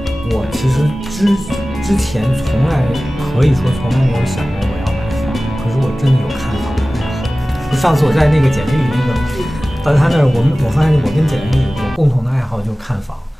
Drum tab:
HH |x--x--x--x--x--x--x--x--x--x--|x--x--x--x--x--x--x--x--x--x--|x--x--x--x--x--x--------------|x--x--x--x--x--x--x--x--x--x--|
SD |---o--o-----------o-----------|------o--o--------o-----------|---o--o--------o--o---o-o-o---|------o-----------o-----------|
BD |o--o--------------------o-----|o--o--------o--------------o--|o--o--------------------o-----|o--o--------o-----------o-----|

HH |x--x--x--x--x--x--x--x--x--x--|
SD |------o--o--------o-----------|
BD |o-----------------------o-----|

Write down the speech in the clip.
我其实之之前从来可以说从来没有想过我要买房，可是我真的有看房的爱好。就上次我在那个简历里那个，到他那儿，我们我发现我跟简历里有共同的爱好，就是看房。